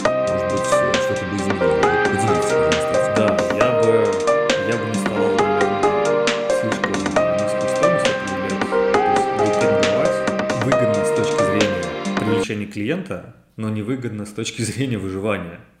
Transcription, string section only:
\new Staff \with { instrumentName = "String section" } { \time 4/4 \key c \minor \tempo 4 = 135 << { <ees c' g'>1~ | <ees c' g'>1 | <d bes f'>1~ | <d bes f'>1 |
<ees c' g'>1~ | <ees c' g'>1 | <d bes f'>1 | } \\ { g1~ | g1 | g1~ | g1~ |
g1~ | g1 | g1 | } >> }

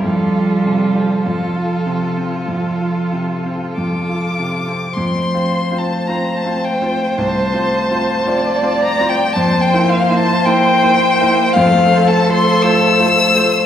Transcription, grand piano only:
\new Staff \with { instrumentName = "Grand piano" } { \time 4/4 \key f \major \tempo 4 = 54 f,16 f'16 c16 c'16 f,16 f'16 c16 c'16 f,16 f'16 c16 c'16 f,16 f'16 c16 c'16 | \tuplet 3/2 { f,8 <c' f' c''>8 <c' f' c''>8 <c' f' c''>8 <c' f' c''>8 <c' f' c''>8 c,8 <c' f' c''>8 <c' f' c''>8 <c' f' c''>8 <c' f' c''>8 <c' f' c''>8 } | \tuplet 3/2 { f,8 <bes e' c''>8 <bes e' c''>8 <bes e' c''>8 <bes e' c''>8 <bes e' c''>8 f,8 <a f' c''>8 <a f' c''>8 <a f' c''>8 <a f' c''>8 <a f' c''>8 } | }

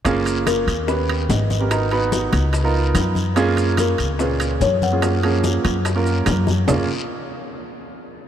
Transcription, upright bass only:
\new Staff \with { instrumentName = "Upright bass" } { \clef bass \time 4/4 \key fis \major \tempo 4 = 145 fis,,4. dis,4. gis,,4~ | gis,,4. cis,4. fis,4~ | fis,4. cis,4. fis,4~ | fis,4. fis,4. fis,4 |
fis,,8 r2. r8 | }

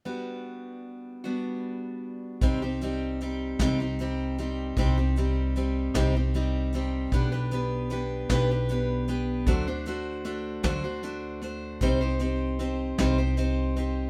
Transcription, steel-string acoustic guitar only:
\new Staff \with { instrumentName = "Steel-string acoustic guitar" } { \time 6/8 \key g \major \tempo 4. = 51 <g b d' fis'>4. <g b d' fis'>4. | <c g c' ees' g'>16 <c' ees' g'>16 <g c' ees' g'>8 <g c' ees' g'>8 <c g c' ees' g'>16 <c' ees' g'>16 <g c' ees' g'>8 <g c' ees' g'>8 | <c g c' ees' g'>16 <c' ees' g'>16 <g c' ees' g'>8 <g c' ees' g'>8 <c g c' ees' g'>16 <c' ees' g'>16 <g c' ees' g'>8 <g c' ees' g'>8 | <b d' g' b'>16 <d' g' b'>16 <b d' g' b'>8 <b d' g' b'>8 <b d' g' b'>16 <d' g' b'>16 <b d' g' b'>8 <b d' g' b'>8 |
<d fis a d' fis' c''>16 <a d' fis' c''>16 <a d' fis' c''>8 <a d' fis' c''>8 <d fis a d' fis' c''>16 <a d' fis' c''>16 <a d' fis' c''>8 <a d' fis' c''>8 | <c g c' ees' g' c''>16 <c' ees' g' c''>16 <c' ees' g' c''>8 <c' ees' g' c''>8 <c g c' ees' g' c''>16 <c' ees' g' c''>16 <c' ees' g' c''>8 <c' ees' g' c''>8 | }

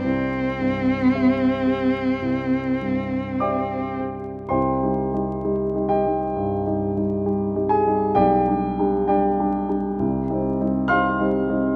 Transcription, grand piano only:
\new Staff \with { instrumentName = "Grand piano" } { \time 4/4 \key c \major \tempo 4 = 65 << { r2. <d'' g'' d'''>4 | \key c \minor <c'' g'' c'''>4. <g' ees'' g''>2 <aes' aes''>8 | <g' d'' g''>4 <g' d'' g''>4. r8 <f'' c''' f'''>4 | } \\ { c,8 g,8 <g' c'' e''>8 g'8 c,8 g,8 <g' c'' e''>8 g'8 | \tuplet 3/2 { c,8 <g ees' g'>8 <g ees' g'>8 <g ees' g'>8 <g ees' g'>8 <g ees' g'>8 g,8 <g ees' g'>8 <g ees' g'>8 <g ees' g'>8 <g ees' g'>8 <g ees' g'>8 } | \tuplet 3/2 { b,,8 <g d' g'>8 <g d' g'>8 <g d'>8 <g d' g'>8 <g d' g'>8 c,8 <g c' ees'>8 <g c' ees'>8 <g c' ees'>8 <g c' ees'>8 <g c' ees'>8 } | } >> }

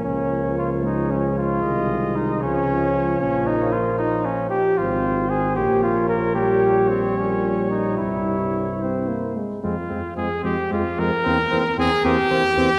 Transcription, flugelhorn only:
\new Staff \with { instrumentName = "Flugelhorn" } { \time 6/8 \key des \major \tempo 4. = 76 des'4 f'8 ees'8 des'8 f'8~ | f'4 ees'8 des'4. | \key f \minor des'8 ees'8 f'8 ees'8 des'8 g'8 | f'4 aes'8 g'8 f'8 bes'8 |
g'4 c'8 des'4 ees'8 | e'2~ e'8 r8 | c'8 c'8 c'8 c'8 c'8 c'8 | c'8 c'8 c'8 c'8 c'8 c'8 | }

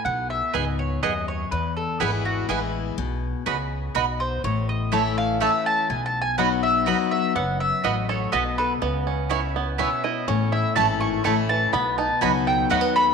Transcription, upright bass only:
\new Staff \with { instrumentName = "Upright bass" } { \clef bass \time 3/4 \key b \mixolydian \tempo 4 = 123 b,,4 cis,4 dis,4 | e,4 gis,,4 a,,4 | b,,4 cis,4 b,,4 | a,,2. |
b,,2. | fis,,4 a,,4 b,,4 | cis,2. | a,,4 gis,,4 a,,4 |
b,,4 cis,4 dis,4 | }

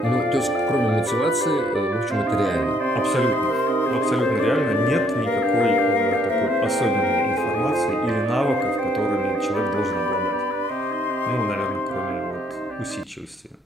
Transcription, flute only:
\new Staff \with { instrumentName = "Flute" } { \time 6/8 \key c \minor \tempo 4. = 57 f''8 g''4 b''4 r8 | c'''2. | c''8 d''4 f''4. | e''8 g''4 aes''4 r8 |
f''8 g''4 b''4. | c'''2~ c'''8 r8 | }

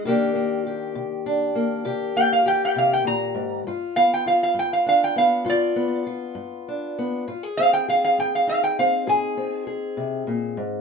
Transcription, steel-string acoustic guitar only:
\new Staff \with { instrumentName = "Steel-string acoustic guitar" } { \time 12/8 \key c \minor \tempo 4. = 67 << { <ees bes d' g'>8 bes8 g'4 d'8 bes8 g'8 bes8 g'2 | f'8 b8 f'4 d'8 b8 f'8 b8 f'4 d'8 b8 | f'16 aes'16 c'8 aes'4 ees'8 c'8 aes'8 c'8 aes'2 | } \\ { c4 r8 c4 r8 c4 r8 c8 bes,8 aes,8 | g,4 r8 g,4 r8 g,4 r8 g,4 r8 | aes,4 r8 aes,4 r8 aes,4 r8 c8 bes,8 aes,8 | } >> }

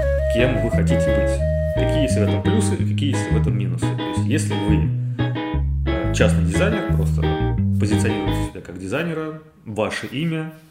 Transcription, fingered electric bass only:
\new Staff \with { instrumentName = "Fingered electric bass" } { \clef bass \time 4/4 \key gis \minor \tempo 4 = 175 cis,4 gis,,4 e,4 cis,4 | dis,4 ais,,4 g,4 g,4 | gis,4. dis,8 b,4 b,8 r8 | gis,4. dis,8 b,4 b,8 r8 |
cis,4. gis,,8 e,4 e,8 r8 | dis,4. ais,,8 g,4 g,8 r8 | gis,,8 r2. r8 | }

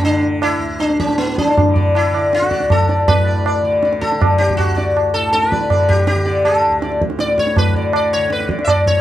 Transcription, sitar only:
\new Staff \with { instrumentName = "Sitar" } { \time 4/4 \tempo 4 = 160 << { r1 | r8 d''8 r8 d''8 r8 d''8 r8 d''8 | r8 d''8 d''8 d''8 d''8 r8 d''8 r8 | r8 d''8 r4. d''8 d''8 r8 |
r8 d''8 r4 d''8 r4. | r8 d''8 r4. d''8 r4 | } \\ { d'4 e'4 d'8 cis'8 b8 d'8~ | d'8 r8 e'4 fis'4 a'4 | b'4. r4 a'4 g'8 | fis'4. a'8 b'4. g'8 |
g'4 a'4. r8 d''8 cis''8 | b'8 r8 d''8 cis''8 b'8 r16. e''32 d''8 cis''8 | } >> }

